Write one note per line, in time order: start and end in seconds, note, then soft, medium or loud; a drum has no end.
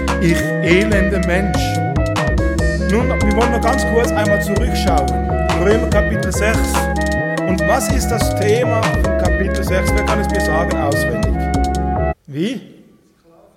0.00 0.41 C#2 loud
0.00 0.50 G#3 medium
0.00 0.92 C#4 medium
0.08 0.49 E3 medium
0.08 0.25 C#5 medium
0.08 clap loud
0.08 closed hi-hat medium
0.29 1.34 D#4 medium
0.29 0.69 D#5 medium
0.29 closed hi-hat medium
0.40 0.67 E3 loud
0.50 0.90 E3 medium
0.66 0.91 C#2 loud
0.71 1.75 E4 loud
0.71 0.88 E5 medium
0.71 cross-stick loud
0.81 closed hi-hat medium
0.92 1.52 C#2 loud
0.92 1.32 E3 medium
0.92 1.09 D#5 loud
0.92 kick loud
0.92 closed hi-hat medium
1.13 2.17 G#3 medium
1.13 1.30 E5 medium
1.23 closed hi-hat medium
1.33 1.74 E3 medium
1.33 1.92 F#5 medium
1.54 1.87 G#2 loud
1.54 2.59 C#4 medium
1.54 kick loud
1.54 cross-stick loud
1.54 closed hi-hat medium
1.75 2.16 E3 loud
1.75 closed hi-hat medium
1.86 1.96 C#3 loud
1.96 2.16 G#2 loud
1.96 2.59 D#4 medium
1.96 2.13 E5 medium
1.96 kick loud
2.06 closed hi-hat medium
2.17 2.27 C#3 loud
2.17 2.58 E3 medium
2.17 2.34 D#5 medium
2.17 clap loud
2.17 closed hi-hat medium
2.27 2.37 C#2 loud
2.27 kick loud
2.38 2.58 C#2 loud
2.38 2.59 E4 medium
2.38 2.55 C#5 medium
2.38 kick loud
2.38 open hi-hat soft
2.59 2.99 C#2 loud
2.59 2.99 E3 loud
2.59 2.75 D#5 medium
2.59 kick loud
2.59 closed hi-hat loud
2.59 crash loud
2.79 3.83 G#3 medium
2.79 2.96 C#5 medium
2.89 closed hi-hat medium
3.00 3.20 C#2 loud
3.00 3.40 E3 medium
3.00 3.39 C5 medium
3.21 4.16 C#2 loud
3.21 4.25 C#4 medium
3.21 4.21 G#5 medium
3.21 kick medium
3.21 closed hi-hat medium
3.31 closed hi-hat medium
3.42 3.82 E3 medium
3.42 3.59 C#5 medium
3.42 clap loud
3.63 4.67 D#4 medium
3.63 4.02 D#5 medium
3.63 closed hi-hat soft
3.68 closed hi-hat medium
3.73 closed hi-hat medium
3.78 closed hi-hat medium
3.84 4.24 E3 medium
4.04 5.09 E4 medium
4.04 4.21 E5 medium
4.04 cross-stick loud
4.04 closed hi-hat medium
4.15 4.32 G#2 loud
4.25 4.65 E3 medium
4.25 4.42 D#5 loud
4.25 closed hi-hat medium
4.30 4.45 C#2 loud
4.46 5.50 G#3 medium
4.46 4.63 E5 medium
4.56 4.87 C#2 loud
4.56 kick loud
4.56 closed hi-hat medium
4.67 5.07 E3 medium
4.67 5.06 F#5 medium
4.87 5.28 C#2 loud
4.87 5.92 C#4 medium
4.87 5.88 F#5 medium
4.87 kick medium
4.87 closed hi-hat medium
4.98 closed hi-hat medium
5.08 5.49 E3 medium
5.08 closed hi-hat medium
5.29 5.49 C#2 loud
5.29 5.92 D#3 medium
5.29 5.88 E5 medium
5.50 5.70 C#2 loud
5.50 5.90 E3 medium
5.50 clap loud
5.71 5.91 C#2 loud
5.71 5.92 E4 medium
5.71 cross-stick loud
5.71 open hi-hat medium
5.92 6.14 C#2 loud
5.92 6.33 E3 loud
5.92 6.09 D#5 loud
5.92 kick loud
5.92 closed hi-hat medium
6.12 6.25 C#3 loud
6.12 7.17 G#3 medium
6.12 6.30 C#5 medium
6.23 6.33 C#2 loud
6.23 closed hi-hat medium
6.34 6.54 C#2 loud
6.34 6.74 E3 medium
6.34 6.73 C5 medium
6.54 7.18 C#2 loud
6.54 7.59 C#4 medium
6.54 7.55 G#5 medium
6.54 kick medium
6.54 closed hi-hat medium
6.64 closed hi-hat medium
6.75 7.15 E3 medium
6.75 6.92 C#5 medium
6.75 clap loud
6.96 8.00 D#4 medium
6.96 7.35 D#5 medium
6.96 closed hi-hat soft
7.01 closed hi-hat medium
7.06 closed hi-hat medium
7.12 closed hi-hat medium
7.17 7.57 E3 medium
7.17 7.50 E3 loud
7.37 8.42 E4 loud
7.37 7.55 E5 medium
7.37 cross-stick loud
7.37 closed hi-hat medium
7.48 7.78 C#2 loud
7.58 7.99 E3 medium
7.58 7.75 D#5 loud
7.58 closed hi-hat medium
7.79 8.84 G#3 medium
7.79 7.96 E5 medium
7.89 8.12 C#2 loud
7.89 kick loud
7.89 closed hi-hat medium
8.00 8.41 E3 medium
8.00 8.59 F#5 medium
8.11 8.21 C#3 medium
8.21 8.54 G#2 loud
8.21 9.25 C#4 medium
8.21 8.41 D#5 medium
8.21 kick loud
8.21 cross-stick loud
8.21 closed hi-hat medium
8.31 closed hi-hat medium
8.42 8.83 E3 medium
8.42 closed hi-hat medium
8.49 8.62 C#3 loud
8.49 closed hi-hat medium
8.56 closed hi-hat soft
8.63 8.83 G#2 loud
8.63 9.25 D#4 medium
8.63 8.79 E5 medium
8.83 8.94 C#3 loud
8.83 9.24 E3 medium
8.83 9.00 D#5 medium
8.83 clap loud
8.94 9.04 C#2 loud
8.94 kick loud
9.04 9.24 C#2 loud
9.04 9.25 E4 medium
9.04 9.21 C#5 medium
9.04 9.24 E5 medium
9.04 cross-stick loud
9.04 closed hi-hat medium
9.25 9.65 C#2 loud
9.25 12.14 C#3 medium
9.25 9.66 E3 loud
9.25 12.14 C#4 medium
9.25 12.14 G#4 medium
9.25 9.42 D#5 loud
9.25 kick loud
9.25 closed hi-hat medium
9.46 10.50 G#3 medium
9.46 9.63 C#5 medium
9.56 closed hi-hat medium
9.67 9.87 C#2 loud
9.67 10.07 E3 medium
9.67 10.06 C5 medium
9.87 10.83 C#2 loud
9.87 10.92 C#4 medium
9.87 10.88 G#5 medium
9.87 kick loud
9.87 closed hi-hat medium
9.98 closed hi-hat medium
10.08 10.49 E3 medium
10.08 10.25 C#5 medium
10.08 clap loud
10.29 11.34 D#4 medium
10.29 10.69 D#5 medium
10.29 closed hi-hat soft
10.35 closed hi-hat medium
10.40 closed hi-hat medium
10.45 closed hi-hat medium
10.50 10.90 E3 medium
10.71 11.75 E4 medium
10.71 10.88 E5 medium
10.71 cross-stick loud
10.71 closed hi-hat medium
10.81 10.99 G#2 loud
10.92 11.32 E3 medium
10.92 11.09 D#5 loud
10.92 closed hi-hat medium
10.97 11.12 C#2 loud
11.13 12.14 G#3 medium
11.13 11.29 E5 medium
11.23 11.53 C#2 loud
11.23 kick loud
11.23 closed hi-hat medium
11.33 11.74 E3 medium
11.33 11.73 F#5 medium
11.54 11.94 C#2 loud
11.54 12.14 C#4 medium
11.54 12.14 F#5 medium
11.54 kick medium
11.54 closed hi-hat medium
11.64 closed hi-hat medium
11.75 12.14 E3 medium
11.75 closed hi-hat medium
11.95 12.14 C#2 loud
11.95 12.14 D#3 medium
11.95 12.14 E5 medium